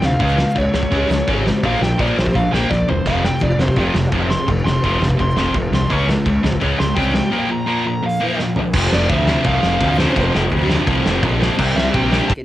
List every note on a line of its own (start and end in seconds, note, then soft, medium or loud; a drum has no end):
0.02 0.14 D2 medium
0.02 0.19 F2 medium
0.02 0.19 C3 medium
0.02 0.21 F5 medium
0.02 snare loud
0.19 0.43 C#2 medium
0.19 0.35 C#3 medium
0.19 0.36 G#3 medium
0.19 0.38 C#4 medium
0.19 0.57 F5 medium
0.19 kick loud
0.19 crash medium
0.36 0.54 C#3 medium
0.36 0.54 G#3 medium
0.36 snare loud
0.55 0.67 C#2 medium
0.55 0.72 C#3 medium
0.55 0.72 G#3 medium
0.55 1.27 C#5 loud
0.55 kick loud
0.55 crash medium
0.74 0.85 C#2 medium
0.74 0.91 C#3 medium
0.74 0.91 G#3 medium
0.74 snare loud
0.83 kick medium
0.92 1.04 C#2 medium
0.92 1.07 C#3 loud
0.92 1.08 G#3 loud
0.92 1.10 C#4 loud
0.92 kick medium
0.92 crash medium
1.09 1.21 C#2 medium
1.09 1.26 C#3 medium
1.09 1.26 G#3 medium
1.09 snare loud
1.28 1.51 G#1 medium
1.28 1.45 C#3 loud
1.28 1.45 G#3 loud
1.28 1.46 C#4 medium
1.28 kick loud
1.28 crash medium
1.47 1.63 C#3 medium
1.47 1.63 G#3 medium
1.47 snare loud
1.63 1.75 A#1 loud
1.63 1.81 A#2 loud
1.63 1.81 F3 medium
1.63 1.81 A#3 medium
1.63 1.82 F5 medium
1.63 kick loud
1.63 crash medium
1.81 1.92 A#1 medium
1.81 1.98 A#2 medium
1.81 1.98 F3 medium
1.81 1.99 G5 medium
1.81 snare loud
1.99 2.11 A#1 loud
1.99 2.16 A#2 medium
1.99 2.16 F3 medium
1.99 2.17 A#3 medium
1.99 2.17 D5 medium
1.99 kick loud
1.99 crash medium
2.18 2.29 A#1 medium
2.18 2.34 A#2 medium
2.18 2.34 F3 medium
2.18 2.35 C5 medium
2.18 snare loud
2.26 kick medium
2.35 2.47 A#1 medium
2.35 2.52 A#2 medium
2.35 2.52 F3 medium
2.35 2.52 F5 loud
2.35 kick medium
2.35 crash medium
2.52 2.64 A#1 medium
2.52 2.70 A#2 medium
2.52 2.71 F3 medium
2.52 2.71 A#3 loud
2.52 2.70 G5 loud
2.52 snare loud
2.70 2.82 A#1 medium
2.70 2.87 A#2 medium
2.70 2.87 F3 medium
2.70 2.89 D5 medium
2.70 kick loud
2.70 snare medium
2.87 2.99 E1 medium
2.87 3.05 A#2 medium
2.87 3.05 F3 medium
2.87 3.06 C5 medium
2.87 floor tom medium
3.06 3.29 F1 loud
3.06 3.23 F2 medium
3.06 3.24 C3 medium
3.06 3.24 F3 medium
3.06 3.24 F5 loud
3.06 kick loud
3.06 splash medium
3.06 crash medium
3.25 3.41 F2 medium
3.25 3.41 C3 medium
3.25 3.42 G5 medium
3.25 snare loud
3.41 3.53 F1 medium
3.41 3.58 F2 medium
3.41 3.59 C3 medium
3.41 3.60 D5 medium
3.41 kick loud
3.41 crash medium
3.58 3.70 F1 medium
3.58 3.76 F2 medium
3.58 3.77 C3 medium
3.58 3.77 C5 medium
3.58 snare loud
3.68 kick medium
3.76 3.88 F1 medium
3.76 3.94 F2 medium
3.76 3.94 C3 loud
3.76 3.95 F3 medium
3.76 3.94 F4 medium
3.76 kick medium
3.76 crash medium
3.94 4.06 F1 medium
3.94 4.11 F2 medium
3.94 4.11 C3 medium
3.94 snare loud
4.12 4.35 F1 medium
4.12 4.30 F2 medium
4.12 4.30 C3 medium
4.12 4.30 F3 loud
4.12 kick loud
4.12 crash medium
4.30 4.47 F2 medium
4.30 4.47 C3 medium
4.30 4.48 C6 loud
4.30 snare loud
4.48 4.60 F1 medium
4.48 4.64 F2 medium
4.48 4.64 C3 medium
4.48 kick loud
4.48 crash medium
4.65 4.77 F1 medium
4.65 4.83 F2 medium
4.65 4.83 C3 medium
4.65 4.83 C6 medium
4.65 snare loud
4.84 4.95 F1 medium
4.84 5.01 F2 medium
4.84 5.01 C3 medium
4.84 5.01 F3 medium
4.84 5.03 C6 medium
4.84 kick loud
4.84 crash medium
5.00 5.12 F1 medium
5.00 5.19 F2 medium
5.00 5.19 C3 medium
5.00 snare loud
5.10 kick medium
5.19 5.31 F1 loud
5.19 5.35 F2 medium
5.19 5.36 C3 medium
5.19 5.37 C6 medium
5.19 kick medium
5.19 crash medium
5.37 5.49 F1 medium
5.37 5.54 F2 loud
5.37 5.54 C3 loud
5.37 5.54 F3 loud
5.37 5.55 C6 loud
5.37 snare loud
5.54 5.66 F1 loud
5.54 5.72 F2 medium
5.54 5.72 C3 medium
5.54 kick loud
5.54 crash medium
5.72 5.84 C2 medium
5.72 5.89 F2 medium
5.72 5.89 C3 medium
5.72 5.92 C6 medium
5.72 snare loud
5.90 6.13 C#2 loud
5.90 6.07 C#3 medium
5.90 6.07 G#3 medium
5.90 6.08 C#4 loud
5.90 6.09 C#6 loud
5.90 kick loud
5.90 crash medium
6.08 6.24 C#3 medium
6.08 6.25 G#3 medium
6.08 snare loud
6.25 6.38 C#2 medium
6.25 6.42 C#3 medium
6.25 6.42 G#3 medium
6.25 kick loud
6.25 crash medium
6.43 6.55 C#2 medium
6.43 6.59 C#3 medium
6.43 6.60 G#3 medium
6.43 snare loud
6.52 kick medium
6.60 6.73 C#2 medium
6.60 6.77 C#3 medium
6.60 6.78 G#3 medium
6.60 6.79 C#4 loud
6.60 kick medium
6.60 crash medium
6.79 6.91 C#2 medium
6.79 6.94 C#3 medium
6.79 6.95 G#3 medium
6.79 6.97 C6 loud
6.79 snare loud
6.95 7.19 C2 medium
6.95 7.12 C#3 loud
6.95 7.12 G#3 medium
6.95 7.14 C#4 loud
6.95 7.48 G5 loud
6.95 kick loud
6.95 crash medium
7.13 7.30 C#3 medium
7.13 7.30 G#3 medium
7.13 snare loud
7.30 7.48 A#2 loud
7.30 7.49 F3 medium
7.30 7.49 A#3 loud
7.49 7.65 A#2 medium
7.49 7.66 F3 medium
7.49 7.85 A#5 medium
7.66 7.83 A#2 medium
7.66 7.84 F3 loud
7.66 7.85 A#3 medium
7.84 8.01 A#2 medium
7.84 8.02 F3 medium
7.84 8.04 A#5 loud
8.02 8.19 A#2 medium
8.02 8.20 F3 medium
8.02 8.22 F5 loud
8.20 8.38 A#2 medium
8.20 8.38 F3 medium
8.20 8.38 A#3 loud
8.39 8.55 A#2 medium
8.39 8.56 F3 medium
8.39 snare medium
8.56 8.73 A#2 medium
8.56 8.74 F3 medium
8.56 floor tom loud
8.73 8.87 F1 medium
8.73 9.10 F2 loud
8.73 9.11 C3 loud
8.73 9.12 F3 loud
8.73 kick loud
8.73 crash loud
8.93 9.06 F1 medium
8.93 9.09 D5 medium
8.93 snare loud
9.09 9.36 D2 medium
9.09 9.27 F2 medium
9.09 9.27 C3 medium
9.09 9.29 F3 medium
9.09 9.46 E5 loud
9.09 kick loud
9.09 ride medium
9.27 9.45 F2 medium
9.27 9.45 C3 loud
9.27 9.46 F3 medium
9.27 snare loud
9.44 9.58 C2 loud
9.44 9.80 F2 medium
9.44 9.81 C3 loud
9.44 9.82 F3 loud
9.44 9.96 F5 loud
9.44 kick loud
9.44 ride medium
9.63 9.76 F1 medium
9.63 snare loud
9.80 10.07 D2 loud
9.80 9.96 F2 medium
9.80 9.97 C3 medium
9.80 9.97 F3 loud
9.80 kick loud
9.80 ride medium
9.97 10.14 F2 medium
9.97 10.15 C3 loud
9.97 10.16 F3 medium
9.97 10.31 C5 medium
9.97 snare loud
10.15 10.29 F1 loud
10.15 10.49 F2 loud
10.15 10.50 C3 loud
10.15 10.51 F3 loud
10.15 kick loud
10.15 ride medium
10.35 10.47 F1 loud
10.35 snare loud
10.51 10.78 D2 medium
10.51 10.69 F2 medium
10.51 10.70 C3 medium
10.51 10.70 F3 medium
10.51 kick loud
10.51 ride medium
10.69 10.86 F2 medium
10.69 10.87 C3 medium
10.69 10.88 F3 loud
10.69 snare loud
10.87 11.00 C2 loud
10.87 11.22 F2 medium
10.87 11.22 C3 loud
10.87 11.23 F3 loud
10.87 kick loud
10.87 ride medium
11.05 11.18 F1 loud
11.05 snare loud
11.23 11.48 A#1 loud
11.23 11.39 F2 loud
11.23 11.40 C3 loud
11.23 11.41 F3 loud
11.23 kick loud
11.23 ride medium
11.41 11.57 F2 medium
11.41 11.56 C3 medium
11.41 11.58 F3 medium
11.41 snare loud
11.58 11.71 C2 loud
11.58 11.94 C3 loud
11.58 11.94 G3 loud
11.58 11.95 C4 loud
11.58 kick loud
11.58 crash loud
11.75 11.88 C2 loud
11.75 11.92 E5 medium
11.75 snare loud
11.94 12.20 A#1 loud
11.94 12.10 C3 medium
11.94 12.11 G3 loud
11.94 12.12 C4 medium
11.94 12.28 G5 loud
11.94 kick loud
11.94 ride medium
12.11 12.28 C3 medium
12.11 12.29 G3 loud
12.11 12.31 C4 loud
12.11 snare loud
12.28 12.35 G1 loud
12.28 12.35 C3 medium
12.28 12.35 G3 loud
12.28 12.35 C4 loud
12.28 12.35 A5 loud
12.28 kick loud
12.28 ride medium